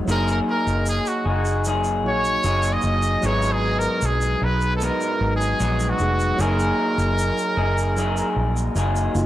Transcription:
0.05 fingered electric bass F#1, tine electric piano F#3 A#3 D#4, clean electric guitar F#3 A#3 D#4, shaker
0.09 clean electric guitar G#4, tine electric piano G#4, trumpet A#4
0.28 trumpet A#4, shaker
0.50 trumpet A#4
0.67 fingered electric bass F#1, shaker
0.86 trumpet G#4, shaker
1.06 trumpet F#4, shaker
1.25 fingered electric bass F#1, clean electric guitar A#3 D#4 G#4, trumpet F#4
1.45 shaker
1.65 clean electric guitar F#3 A#3 D#4 G#4, shaker
1.84 shaker
2.03 fingered electric bass A#1, tine electric piano F#3 A#3 D#4 F#4
2.07 trumpet C#5
2.25 shaker
2.44 fingered electric bass F#1, clean electric guitar F#3 A#3 D#4 G#4, shaker
2.63 shaker
2.73 trumpet D#5
2.82 fingered electric bass F#1, shaker
3.02 shaker
3.21 fingered electric bass G#1, clean electric guitar G#2 F#3 B3 D#4, tine electric piano F#3 B3 D#4, shaker
3.26 tine electric piano G#4, trumpet C#5
3.42 shaker
3.52 trumpet G#4
3.79 trumpet A#4, shaker
4.01 fingered electric bass B1, trumpet G#4, shaker
4.21 shaker
4.41 fingered electric bass B1, clean electric guitar F#3 B3 D#4, trumpet B4
4.61 shaker
4.76 trumpet A4
4.80 clean electric guitar G#2 F#3 B3 D#4, trumpet A#4, shaker
5.01 shaker
5.21 fingered electric bass G#1
5.36 trumpet G#4
5.41 shaker
5.59 fingered electric bass A#1, clean electric guitar G#2 F#3 B3 D#4, shaker
5.80 shaker
5.89 trumpet F#4
5.99 fingered electric bass F1, tine electric piano F#3 B3 D#4 G#4, shaker
6.20 shaker
6.37 fingered electric bass F#1, tine electric piano F#3 A#3 D#4, clean electric guitar F#3 A#3 D#4, shaker
6.41 clean electric guitar G#4, tine electric piano G#4, trumpet A#4
6.59 shaker
6.98 fingered electric bass F#1, shaker
7.19 shaker
7.38 shaker
7.57 fingered electric bass F#1, clean electric guitar A#3 D#4 G#4
7.78 shaker
7.97 clean electric guitar F#3 A#3 D#4 G#4, shaker
8.17 shaker
8.36 fingered electric bass A#1
8.56 shaker
8.76 fingered electric bass F#1, clean electric guitar F#3 A#3 D#4 G#4, shaker
8.96 shaker
9.14 fingered electric bass F#1, tine electric piano F#3 A#3 D#4 F4, shaker

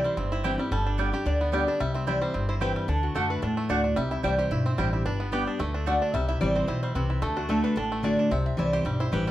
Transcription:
Already playing: steel-string acoustic guitar C3 E3 G3 C4 E4, five-string banjo C4 E4
0.04 five-string banjo G3, resonator guitar played with a steel bar C5
0.17 upright bass G1, steel-string acoustic guitar G2, five-string banjo C4
0.32 five-string banjo E4, resonator guitar played with a steel bar C5
0.44 steel-string acoustic guitar E3 G3 C4 E4, mandolin C4 E4 C5 G5, five-string banjo G4, resonator guitar played with a steel bar B4
0.58 five-string banjo G3, steel-string acoustic guitar C4 E4
0.71 upright bass G1, steel-string acoustic guitar G2, five-string banjo G3, resonator guitar played with a steel bar A4
0.87 five-string banjo D4
0.98 steel-string acoustic guitar G3 B3 D4 G4, five-string banjo G3, mandolin B3 G4 D5 G5
1.12 steel-string acoustic guitar D4 G4, five-string banjo G4, resonator guitar played with a steel bar G4
1.26 upright bass D2, steel-string acoustic guitar D3, five-string banjo D4, resonator guitar played with a steel bar D5
1.41 five-string banjo B3
1.52 steel-string acoustic guitar G3 B3 D4 G4, five-string banjo G3, mandolin B3 G4 D5 G5, resonator guitar played with a steel bar D5
1.67 five-string banjo D4, steel-string acoustic guitar D4 G4
1.80 upright bass C2, steel-string acoustic guitar C3, five-string banjo G3, resonator guitar played with a steel bar E5
1.94 five-string banjo C4, resonator guitar played with a steel bar E5
2.07 steel-string acoustic guitar E3 G3 C4 E4, mandolin C4 E4 C5 G5, five-string banjo E4, resonator guitar played with a steel bar D5
2.21 five-string banjo G3, resonator guitar played with a steel bar C5
2.34 upright bass G1, steel-string acoustic guitar G2, five-string banjo C4
2.49 five-string banjo E4, resonator guitar played with a steel bar C5
2.60 steel-string acoustic guitar E3 G3 C4 E4, mandolin C4 E4 C5 G5, five-string banjo G4, resonator guitar played with a steel bar B4
2.76 five-string banjo G3
2.88 upright bass D2, steel-string acoustic guitar D3, five-string banjo D4, resonator guitar played with a steel bar A4
3.03 resonator guitar played with a steel bar F#4
3.14 upright bass F#2, steel-string acoustic guitar D3 A3 D4 F#4, mandolin A3 F#4 D5 F#5, five-string banjo A3, resonator guitar played with a steel bar A4
3.30 five-string banjo D4, resonator guitar played with a steel bar B4
3.42 upright bass E2, steel-string acoustic guitar A2, five-string banjo D4, resonator guitar played with a steel bar A4
3.57 five-string banjo A3
3.69 upright bass D2, steel-string acoustic guitar D3 A3 D4 F#4, mandolin A3 F#4 D5 F#5, five-string banjo D4, resonator guitar played with a steel bar D5
3.84 five-string banjo D4
3.96 upright bass C2, steel-string acoustic guitar C3, five-string banjo G3, resonator guitar played with a steel bar E5
4.11 five-string banjo E4, resonator guitar played with a steel bar E5
4.23 upright bass C2, steel-string acoustic guitar E3 G3 C4 E4, five-string banjo G3, mandolin C4 E4 C5 G5, resonator guitar played with a steel bar D5
4.38 five-string banjo G4, resonator guitar played with a steel bar C5
4.51 upright bass B1, steel-string acoustic guitar G2, five-string banjo E4
4.66 five-string banjo C4, resonator guitar played with a steel bar C5
4.77 upright bass A1, steel-string acoustic guitar E3 G3 C4 E4, five-string banjo G3, mandolin C4 E4 C5 G5, resonator guitar played with a steel bar G4
4.93 five-string banjo E4
5.05 upright bass G1, steel-string acoustic guitar G2, five-string banjo D4, resonator guitar played with a steel bar B4
5.20 five-string banjo B3
5.32 steel-string acoustic guitar G3 B3 D4 G4, mandolin B3 G4 D5 G5, five-string banjo G4, resonator guitar played with a steel bar B4
5.47 five-string banjo D4
5.59 upright bass D2, steel-string acoustic guitar D3, five-string banjo A3, resonator guitar played with a steel bar A4
5.74 five-string banjo D4
5.86 steel-string acoustic guitar D3 A3 D4 F#4, mandolin A3 F#4 D5 F#5, five-string banjo A3, resonator guitar played with a steel bar D5
6.02 five-string banjo D4
6.14 upright bass C2, steel-string acoustic guitar C3, five-string banjo G3, resonator guitar played with a steel bar E5
6.28 five-string banjo E4, resonator guitar played with a steel bar E5
6.41 upright bass A1, steel-string acoustic guitar E3 G3 C4 E4, five-string banjo G3, resonator guitar played with a steel bar D5
6.55 five-string banjo C4, resonator guitar played with a steel bar C5
6.67 upright bass B1, steel-string acoustic guitar B2, five-string banjo E4, resonator guitar played with a steel bar C5
6.83 five-string banjo G3, resonator guitar played with a steel bar C5
6.95 upright bass C2, steel-string acoustic guitar C3, five-string banjo C4, resonator guitar played with a steel bar B4
7.10 five-string banjo E4
7.22 upright bass D2, steel-string acoustic guitar D3, five-string banjo A3, resonator guitar played with a steel bar A4
7.36 five-string banjo D4, resonator guitar played with a steel bar F#4
7.49 steel-string acoustic guitar D3 A3 D4 F#4, five-string banjo A3, resonator guitar played with a steel bar A4
7.64 five-string banjo D4, resonator guitar played with a steel bar B4
7.76 upright bass A1, steel-string acoustic guitar A2, five-string banjo D4, resonator guitar played with a steel bar A4
7.92 five-string banjo A3
8.03 steel-string acoustic guitar D3 A3 D4 F#4, five-string banjo D4, resonator guitar played with a steel bar D5
8.19 five-string banjo D4
8.31 upright bass C2, steel-string acoustic guitar C3, five-string banjo C4, resonator guitar played with a steel bar E5
8.46 resonator guitar played with a steel bar E5
8.57 upright bass C2, steel-string acoustic guitar E3 G3 C4 E4, five-string banjo E4, resonator guitar played with a steel bar D5
8.73 five-string banjo G4, resonator guitar played with a steel bar C5
8.85 upright bass B1, steel-string acoustic guitar G2, five-string banjo G3
9.00 five-string banjo E4, resonator guitar played with a steel bar C5
9.12 upright bass A1, steel-string acoustic guitar E3 G3 C4 E4, five-string banjo G4, resonator guitar played with a steel bar B4
9.27 five-string banjo G3

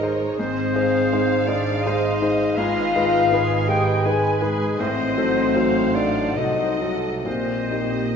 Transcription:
Already playing: double bass section G#1, cello section G#2, grand piano G#2 G#3 D#4 C5, viola section A#4, violin section D#5
0.01 grand piano G#3 D#4 C5, violin section C#5
0.37 double bass section G#1, cello section G#2, grand piano G#2, french horn section C4, viola section G#4, violin section C5 D#5, clarinet C5, flute C5
0.74 grand piano G#3 D#4 C5, violin section F5
1.12 grand piano G#3 D#4 C5, violin section C5
1.47 grand piano G#3 D#4 C5, french horn section D4, clarinet D5, flute D5
1.83 grand piano G#3 D#4, french horn section D#4, viola section C5, violin section C5, clarinet D#5, flute D#5
1.87 grand piano C5
2.22 grand piano G#3 D#4 C5, violin section D#5
2.56 double bass section G#1, cello section G#2, grand piano G#2, french horn section F4, viola section B4, violin section D#5 G#5, flute F5, clarinet F5
2.94 grand piano G#3 D#4 B4, violin section G5
3.30 grand piano G#3 D#4 B4, violin section B4 G#5, viola section D#5
3.67 grand piano G#3 D#4 B4, french horn section G4, violin section B4, flute G5, clarinet G5
4.04 grand piano G#3 D#4 B4, french horn section G#4, viola section B4, flute G#5, clarinet G#5, violin section G#5
4.41 french horn section G#3, grand piano G#3 D#4 B4, clarinet G#4, flute G#4
4.79 double bass section A1, cello section A2, grand piano A2, french horn section C4, flute C5, viola section C5, clarinet C5, violin section D#5 F#5
5.17 grand piano F#3 D#4 A4
5.54 grand piano F#3 D#4 A4, violin section F5
5.94 grand piano F#3 D#4 A4, french horn section D4, flute D5, clarinet D5
6.35 double bass section C2, cello section C3, grand piano F#3 D#4 A4, french horn section D#4, viola section C5, violin section D#5, flute D#5, clarinet D#5
6.80 grand piano F#3 D#4 A4, viola section A4
7.24 double bass section A#1, cello section A#2, grand piano A#2, french horn section C4, viola section G4, clarinet C5, flute C5, violin section D#5
7.71 grand piano A#3 D#4 G4

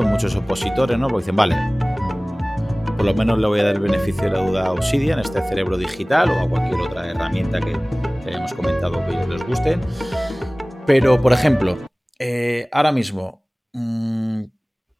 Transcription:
Already playing: analog synth pad E3 F#3 A#3 G4 C#5, fm electric piano F#3 E4 G4 A#4
0.01 fingered electric bass A#1, clean electric guitar C#5, flute E5, kick, cross-stick, shaker
0.20 shaker
0.31 kick, low conga, shaker
0.48 clean electric guitar A#4, low bongo, shaker
0.61 clean electric guitar A#4, flute F#5, kick, cross-stick, shaker
0.79 low bongo, shaker
0.91 kick, cross-stick, high bongo, shaker
1.08 clean electric guitar A4, shaker
1.20 shaker
1.37 clean electric guitar A#4, cross-stick, shaker
1.48 fingered electric bass B1, fm electric piano B2 A3 D4 E4, analog synth pad D3 A3 B3 E4, clean electric guitar B4, flute A5, kick, low conga, shaker
1.53 fm electric piano B4
1.60 fm electric piano C#5
1.68 shaker
1.80 clean electric guitar A4, flute F#5, low conga, shaker
1.97 flute B5, kick, cross-stick, mid tom, shaker
2.09 clean electric guitar A4, high bongo, shaker
2.28 shaker
2.40 flute A5, kick, shaker
2.57 fingered electric bass A1, shaker
2.69 fingered electric bass A1, low conga, shaker
2.86 clean electric guitar B4, low bongo, shaker
2.98 fm electric piano B2 A3 D4 E4 B4, clean electric guitar B4, kick, cross-stick, mid tom, shaker
3.16 fingered electric bass B1, low bongo, shaker
3.28 clean electric guitar A4, cross-stick, high bongo, shaker
3.46 shaker
3.57 clean electric guitar F#4, flute D5, shaker
3.75 cross-stick, shaker
3.86 fingered electric bass F#1, analog synth pad E3 F#3 A#3 G4, fm electric piano F#3 E4 G4, flute C#5, clean electric guitar C#5, kick, low conga, shaker
3.91 fm electric piano A#4
4.05 shaker
4.18 clean electric guitar A#4, flute E5, low conga, shaker
4.34 flute F#5, cross-stick, mid tom, shaker
4.47 high bongo, shaker
4.65 clean electric guitar A#4, shaker
4.77 fingered electric bass A#1, clean electric guitar C#5, flute E5, kick, cross-stick, shaker
4.95 shaker
5.07 kick, low conga, shaker
5.23 clean electric guitar A#4, low bongo, shaker
5.37 clean electric guitar A#4, flute F#5, kick, cross-stick, shaker
5.54 low bongo, shaker
5.66 kick, cross-stick, high bongo, shaker
5.84 clean electric guitar A4, shaker
5.95 shaker
6.12 clean electric guitar A#4, cross-stick, shaker
6.23 fingered electric bass B1, fm electric piano B2 A3 D4 E4, analog synth pad D3 A3 B3 E4 C#5, clean electric guitar B4, flute A5, kick, low conga, shaker
6.28 fm electric piano C5
6.35 fm electric piano C#5
6.43 shaker
6.55 clean electric guitar A4, flute F#5, low conga, shaker
6.72 flute B5, kick, cross-stick, mid tom, shaker
6.85 clean electric guitar A4, high bongo, shaker
7.03 shaker
7.15 flute A5, kick, shaker
7.32 fingered electric bass A1, shaker
7.44 fingered electric bass A1, low conga, shaker
7.61 clean electric guitar B4, low bongo, shaker
7.74 clean electric guitar B4, kick, cross-stick, shaker
7.92 fingered electric bass B1, low bongo, shaker
8.04 clean electric guitar A4, cross-stick, high bongo, shaker
8.22 shaker
8.33 clean electric guitar F#4, flute F#5, shaker
8.50 cross-stick, shaker
8.61 fingered electric bass F#1, analog synth pad E3 F#3 A#3 G4, fm electric piano F#3 E4 G4, clean electric guitar C#5, flute C#5, kick, low conga, shaker
8.66 fm electric piano A#4
8.81 shaker
8.93 clean electric guitar A#4, flute E5, low conga, shaker
9.10 flute F#5, cross-stick, mid tom, shaker
9.22 high bongo, shaker
9.41 clean electric guitar A#4, shaker
9.52 fingered electric bass A#1, clean electric guitar C#5, flute F#5, kick, cross-stick, shaker
9.70 shaker
9.82 kick, low conga, shaker
9.99 clean electric guitar A#4, low bongo, shaker
10.12 clean electric guitar A#4, flute E5, kick, cross-stick, shaker
10.30 low bongo, shaker
10.41 kick, cross-stick, high bongo, shaker
10.59 clean electric guitar A4, shaker
10.70 shaker
10.88 clean electric guitar A#4, cross-stick, shaker
10.99 fingered electric bass B1, fm electric piano B2 A3 D4 E4, analog synth pad D3 A3 B3 E4, clean electric guitar B4, flute D5, kick, low conga, shaker
11.04 fm electric piano C#5
11.18 shaker
11.31 clean electric guitar A4, flute F#5, low conga, shaker
11.47 flute D5, kick, cross-stick, mid tom, shaker
11.60 clean electric guitar A4, high bongo, shaker
11.78 shaker

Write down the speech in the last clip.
en muchos opositores, ¿no? Porque dicen, vale, Mm, por lo menos le voy a dar el beneficio de la duda a Obsidian, este cerebro digital o a cualquier otra herramienta que, hayamos comentado o que ellos les gusten. Pero, por ejemplo, eh, ahora mismo, mm,